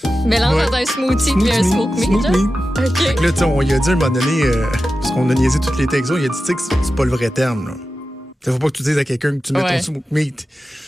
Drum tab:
HH |x-----x-----x---x-----x---xxxx--|x-----x-----x-------x-x---x-o-x-|x-----x-----x---x-----x---xxxx--|x-----x-----x-------------------|
CP |----------------x---------------|------------------------x-------|----------------x---------------|--------------------------------|
SD |------------r---------------r---|------------r---------------r---|------------r---------------r---|------------r-------------------|
BD |--------------------------------|--------------------------------|--------------------------------|--------------------------------|

HH |--------------------------------|
CP |x-------------------------------|
SD |o-------------------------------|
BD |o-------------------------------|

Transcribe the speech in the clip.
Mélange entre un smoothie et un smoke meat. Smooth meat. OK. Fait que là, on lui a dit à un moment donné, euh, parce qu'on a niaisé toutes les textos, il a dit, tu sais que c'est pas le vrai terme, là. Faut pas que tu dises à quelqu'un que tu mets ton smoke meat.